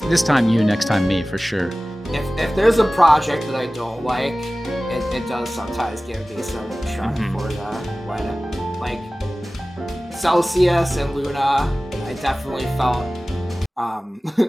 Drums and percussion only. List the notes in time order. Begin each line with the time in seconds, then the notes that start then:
0.03 ride
0.36 hi-hat pedal, ride
0.58 ride
0.71 ride
0.92 snare, ride
1.38 hi-hat pedal, ride
1.59 ride
1.71 ride
2.05 ride
2.39 hi-hat pedal, ride
2.73 ride
3.07 ride
3.41 hi-hat pedal, ride
3.75 ride
4.09 ride
4.43 hi-hat pedal, ride
4.65 ride
4.99 snare
5.11 ride
5.46 snare, hi-hat pedal, ride
5.67 kick, ride
5.80 ride
6.14 ride
6.26 snare
6.37 snare
6.48 hi-hat pedal, ride
6.70 snare
6.82 ride
7.16 ride
7.37 snare
7.50 hi-hat pedal, ride
7.72 snare, ride
7.84 ride
8.18 ride
8.52 hi-hat pedal, ride
8.74 ride
8.86 ride
9.20 ride
9.42 snare
9.55 ride
9.88 hi-hat pedal, ride
10.10 snare
10.23 ride
10.34 snare
10.45 snare
10.56 hi-hat pedal, ride
10.78 ride
10.90 ride
11.24 ride
11.58 hi-hat pedal, ride
11.92 ride
12.04 snare
12.15 snare
12.26 ride
12.60 hi-hat pedal, ride
12.81 ride
12.93 ride
13.15 ride
13.28 ride
13.49 snare
13.61 hi-hat pedal, ride